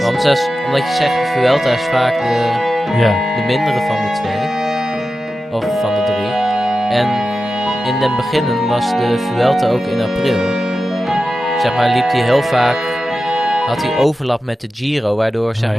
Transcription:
Already playing: F#2 A#3 B4
0.14 E3 B3 G#5, frame drum
0.82 C#5 F#5
1.16 B4
1.50 B3 C#5 E5, frame drum
1.84 B4
2.18 B3 C#5 G#5, frame drum
2.52 B4, frame drum
2.86 D#3 G#3 G#4 A#5, frame drum
3.54 G#3 A#4 G#5
3.89 C#5
4.24 D#3 A#3 D#5 G5, frame drum
4.93 frame drum
5.28 frame drum
5.61 G#2 B3 G#4 D#5, frame drum
6.29 F#5
6.98 B3 G#4 G#5, frame drum
7.66 B5, frame drum
7.84 A#5
8.00 B5, frame drum
8.35 F#2 A#3 A#4 A#5, frame drum
8.69 G#5
8.86 F#5
9.02 G#5
9.35 F#5
9.70 A#3 A#4 C#5, frame drum
10.39 frame drum
10.73 frame drum
10.90 E5
11.06 E3 B3 G#4 G#5, frame drum
11.24 B5
11.41 A#5
11.58 G#5
11.74 F#5
12.41 B3 G#4 E5, frame drum
13.09 B3 G#4 G#5, frame drum
13.43 frame drum
13.61 B5
13.77 D#3 D#4 G#4 A#5, frame drum

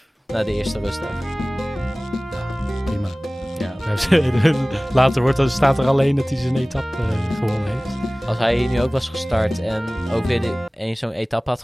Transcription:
0.29 F1 C4, high bongo, high conga, long guiro
0.47 F1, high bongo, high conga
0.66 D#4, high bongo, high conga, short guiro
0.84 D#2 A#4, high bongo, high conga, short guiro
1.02 F4, high bongo, high conga, long guiro
1.11 F1
1.21 D#4 G#4, high bongo, high conga
1.39 F1, high bongo, low bongo, high conga, short guiro
1.58 C4, high conga, short guiro
1.76 C2 F4, high bongo, high conga, long guiro
1.94 C2 F4, high bongo, high conga
2.13 high bongo, high conga, short guiro
2.32 A#1 C5, high bongo, high conga, short guiro
2.50 high bongo, high conga, long guiro
2.59 C2
2.68 G4, high bongo, high conga
2.86 D#2 C5, high bongo, low bongo, high conga, short guiro
3.06 short guiro
3.23 F2 C4, high bongo, high conga, long guiro
3.41 F2, high bongo, high conga
3.60 D#4, high bongo, high conga, short guiro
3.78 D#2 A#4, high bongo, high conga, short guiro
3.97 F4, high bongo, high conga, long guiro
4.06 F2
4.15 D#4 G#4, high bongo, high conga
4.34 C#2, high bongo, low bongo, high conga, short guiro
4.53 C4, high conga, short guiro
4.71 C2 F4, high bongo, high conga, long guiro
4.89 C2 F4, high bongo, high conga
5.08 high bongo, high conga, short guiro
5.26 A#1 C5, high bongo, high conga, short guiro
5.45 high bongo, high conga, long guiro
5.54 C2
5.63 G4, high bongo, high conga
5.82 E2 C5, low bongo, high conga, short guiro
6.01 low bongo, high conga, short guiro
6.19 F2 C4, high bongo, high conga, long guiro
6.38 F2, high bongo, high conga
6.56 D#4, high bongo, high conga, short guiro
6.74 D#2 A#4, high bongo, high conga, short guiro
6.93 F4, high bongo, high conga, long guiro
7.02 F2
7.11 D#4 G#4, high bongo, high conga
7.30 C#2, high bongo, low bongo, high conga, short guiro
7.48 C4, short guiro
7.67 C2 F4, high bongo, high conga, long guiro
7.85 C2 F4, high bongo, high conga
8.03 high bongo, high conga, short guiro
8.21 A#1 C5, high bongo, high conga, short guiro
8.40 high bongo, high conga, long guiro
8.49 C2
8.58 G4, high bongo, high conga
8.77 D#2 C5, high bongo, low bongo, high conga, short guiro
8.95 short guiro
9.14 F2 C4, high bongo, high conga, long guiro
9.32 F2, high bongo, high conga
9.51 D#4, high bongo, high conga, short guiro
9.69 D#2 A#4, high bongo, high conga, short guiro
9.87 F4, high bongo, high conga, long guiro
9.97 F2
10.06 D#4 G#4, high bongo, high conga
10.24 F2 G4, high bongo, low bongo, high conga, short guiro
10.43 C4 F4, high conga, short guiro

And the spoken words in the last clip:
Na de eerste rustdag. Nou, prima. Ja, Later wordt, staat er alleen dat hij zijn etappe gewonnen heeft. Als hij hier nu ook was gestart en ook weer de, een zo'n etappe had